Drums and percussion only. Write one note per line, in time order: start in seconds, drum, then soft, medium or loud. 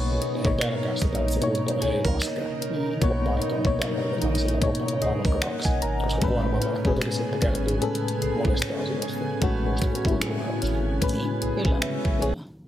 0.22 closed hi-hat medium
0.45 kick medium
0.61 finger snap loud
0.61 closed hi-hat medium
1.02 kick medium
1.02 closed hi-hat medium
1.15 closed hi-hat medium
1.28 closed hi-hat medium
1.42 closed hi-hat medium
1.55 closed hi-hat medium
1.68 closed hi-hat medium
1.82 closed hi-hat medium
2.05 kick medium
2.22 finger snap loud
2.22 closed hi-hat medium
2.62 closed hi-hat medium
3.02 kick loud
3.02 closed hi-hat medium
3.42 closed hi-hat medium
3.65 kick medium
3.82 finger snap loud
3.82 closed hi-hat medium
4.22 closed hi-hat medium
4.35 closed hi-hat medium
4.48 closed hi-hat medium
4.62 kick medium
4.62 closed hi-hat medium
4.75 closed hi-hat medium
4.88 closed hi-hat medium
5.02 closed hi-hat medium
5.25 kick medium
5.42 finger snap loud
5.42 closed hi-hat medium
5.65 kick loud
5.82 closed hi-hat medium
6.21 kick loud
6.21 closed hi-hat medium
6.62 closed hi-hat medium
6.85 kick medium
7.01 finger snap loud
7.01 closed hi-hat medium
7.42 kick loud
7.42 closed hi-hat medium
7.55 closed hi-hat medium
7.68 closed hi-hat medium
7.82 closed hi-hat medium
7.95 closed hi-hat medium
8.08 closed hi-hat medium
8.22 closed hi-hat medium
8.45 kick medium
8.62 finger snap loud
8.62 closed hi-hat medium
9.02 closed hi-hat medium
9.42 kick loud
9.42 closed hi-hat medium
9.82 kick medium
9.82 closed hi-hat medium
9.95 closed hi-hat soft
10.05 kick medium
10.05 closed hi-hat soft
10.21 finger snap loud
10.21 closed hi-hat medium
10.62 closed hi-hat medium
11.02 kick medium
11.02 closed hi-hat medium
11.42 closed hi-hat medium
11.65 kick medium
11.82 finger snap loud
11.82 closed hi-hat medium
12.05 kick loud
12.22 closed hi-hat medium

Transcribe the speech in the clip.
ei pelkää sitä, että se kunto ei laske, mm. vaikka ottaa yhden ylimääräisen lepopäivän tai vaikka kaksi. Koska kuormaa meille kuitenkin sitten kertyy monista asioista muustakin kuin urheilusta. Niin, kyllä, kyllä.